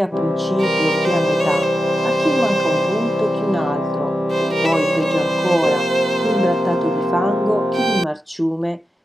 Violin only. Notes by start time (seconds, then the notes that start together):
0.60 A#4
1.05 C5
1.40 C#5
1.63 C5
4.31 C5
4.53 A#4
4.65 E5
4.72 C#5
5.03 C5
7.76 G5